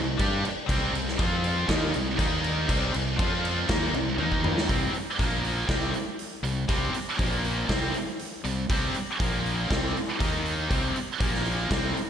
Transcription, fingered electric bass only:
Already playing: C2
0.19 G2
0.44 muted fingered electric bass stroke
0.69 C2
0.92 C2
1.19 F2
1.68 D#2
1.95 C2
2.19 D#2
2.69 C2
2.95 C2
3.19 F2
3.69 D#2
3.93 C2
4.18 D#2
4.69 C2
4.91 muted fingered electric bass stroke
5.19 A#1
5.69 C2
6.43 C2
6.69 C2
6.93 muted fingered electric bass stroke
7.19 A#1
7.69 C2
8.44 C2
8.70 C2
8.94 muted fingered electric bass stroke
9.20 A#1
9.70 C2
10.20 D#2
10.70 C2
10.96 muted fingered electric bass stroke
11.20 A#1
11.71 C2

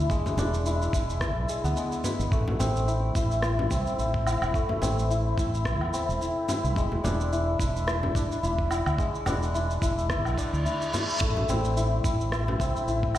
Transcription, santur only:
Already playing: C4 D4 E4
0.10 G#3
0.38 D4
0.66 E4
0.93 E4
1.21 E4
1.49 G#3
1.64 B3
1.77 G#3
2.05 B4
2.32 A3
2.59 C4
2.88 E4
3.15 E4
3.43 E4
3.71 C4
3.99 E4
4.27 E4
4.55 A3
4.82 C4
5.10 E4
5.38 E4
5.65 E4
5.93 C4
6.21 E4
6.49 E4
6.77 G#3
7.04 D4
7.32 E4
7.60 E4
7.87 E4
8.15 D4
8.43 E4
8.70 E4
8.99 G#3
9.27 D4
9.55 E4
9.82 E4
10.10 E4
10.38 D4
10.65 E4
10.93 E4
11.21 A3
11.49 C4
11.77 E4
12.05 E4
12.32 E4
12.60 C4
12.88 E4

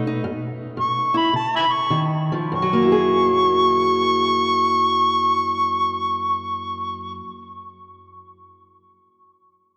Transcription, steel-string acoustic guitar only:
Already playing: B2 A3
0.07 D#4
0.24 F#2
0.77 F#2
1.14 E4
1.33 C#3
1.90 D#3
2.32 F3
2.52 F#2
2.62 F#3
2.73 A#3
2.82 E4
2.92 G#4

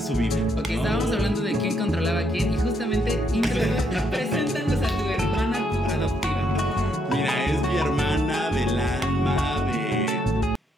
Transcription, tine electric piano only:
Already playing: A3 E4 G#4 F#5
0.30 A3 E4 G#4 C#5
0.98 A3 E4 G#4 E5
1.53 A3 E4 G#4 C#5
2.03 A3 E4 G#4 C#5
2.57 A3 E4 G#4 F#5
3.08 A3 E4 G#4 C#5
3.77 A3 E4 G#4 E5
4.32 A3 E4 G#4 C#5
4.83 A3 E4 F#4 C#5
5.36 A3 E4 F#4 E5
5.86 A3 E4 F#4 C#5
6.57 A3 E4 F#4 D#5
7.10 A3 E4 F#4 C#5
7.61 A3 E4 F#4 C#5
8.14 A3 E4 F#4 E5
8.65 A3 E4 F#4 C#5
9.35 A3 E4 F#4 D#5
9.89 A3 E4 F#4 C#5
10.41 A3 E4 G#4 C#5

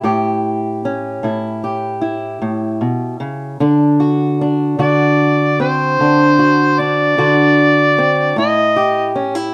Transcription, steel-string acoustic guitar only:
Already playing: E4
0.03 A2 G4
0.85 C#4
1.23 A2 E4
1.64 G4
2.01 E4
2.42 A2
2.81 B2
3.20 C#3
3.60 D3 D4
4.00 F#4
4.41 D4
4.79 D3 F#4
5.60 C4
6.00 D3 D4
6.39 F#4
6.80 D4
7.18 D3 F#4
7.98 C4
8.36 A2 E4
8.76 G4
9.16 C#4
9.35 E4

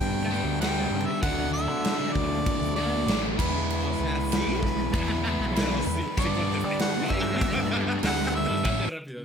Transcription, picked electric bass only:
0.00 G2
0.44 D2
0.91 G2
1.22 D2
1.68 D3
2.15 D2
2.61 D2
3.06 A1
3.39 E2
4.00 C#2
4.47 B1
4.93 E2
5.39 B1
5.87 E2
6.18 G2
6.64 G3
7.11 G2
7.57 G2
8.03 D2
8.50 G2
8.65 A2

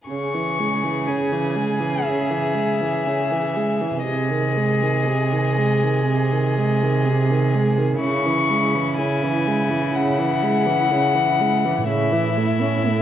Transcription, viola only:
0.09 C#3
0.34 E3
0.60 G#3
0.83 E3
1.08 C#3
1.32 E3
1.56 G#3
1.80 E3
2.05 C#3
2.30 E3
2.55 G#3
2.81 E3
3.07 C#3
3.32 E3
3.56 G#3
3.81 E3
4.06 C3
4.30 D#3
4.57 G#3
4.82 D#3
5.06 C3
5.33 D#3
5.58 G#3
5.84 D#3
6.07 C3
6.33 D#3
6.58 G#3
6.83 D#3
7.06 C3
7.31 D#3
7.55 G#3
7.78 D#3
8.02 C#3
8.26 E3
8.50 G#3
8.75 E3
8.99 C#3
9.23 E3
9.47 G#3
9.70 E3
9.95 C#3
10.19 E3
10.43 G#3
10.66 E3
10.91 C#3
11.15 E3
11.40 G#3
11.65 E3
11.88 C#3
12.13 E3
12.37 A3
12.61 C#4
12.87 A3

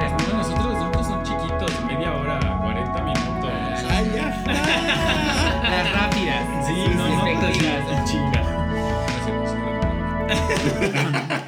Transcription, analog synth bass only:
0.01 E1
0.93 E1
2.05 E1
2.42 F#1
2.97 A1
3.90 F#1
5.01 G#1
5.38 A1
5.93 A1
6.86 A1
7.97 F#1
8.34 E1
8.89 A1
9.83 E1

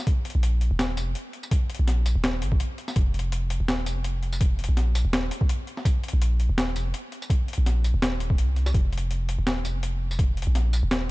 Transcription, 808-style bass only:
0.35 A#1
0.71 D#1
0.97 F1
1.79 A#1
2.16 D#1
2.42 G#1
2.96 F1
3.60 D#1
3.86 F1
4.69 A#1
5.05 D#1
6.13 A#1
6.49 D#1
6.76 F1
7.58 A#1
7.94 D#1
8.38 C2
8.74 F1
9.39 D#1
9.65 F1
10.47 A#1
10.83 D#1

